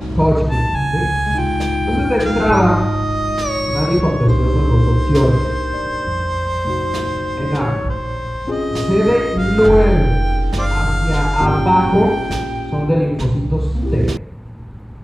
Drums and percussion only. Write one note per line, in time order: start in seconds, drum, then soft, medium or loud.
0.72 brush sweep soft
1.60 snare soft
1.60 hi-hat pedal soft
2.19 snare soft
2.49 brush sweep soft
3.38 snare soft
3.38 hi-hat pedal soft
4.26 brush sweep soft
5.15 snare soft
5.15 hi-hat pedal soft
6.04 brush sweep soft
6.94 snare soft
6.94 hi-hat pedal soft
7.55 snare soft
7.85 brush sweep soft
8.75 snare soft
8.75 hi-hat pedal soft
9.64 brush sweep soft
9.64 snare soft
10.53 snare soft
10.53 hi-hat pedal soft
11.13 snare soft
11.41 brush sweep soft
12.31 snare soft
12.31 hi-hat pedal medium
13.19 brush sweep soft
13.19 snare soft
14.08 snare soft
14.08 hi-hat pedal soft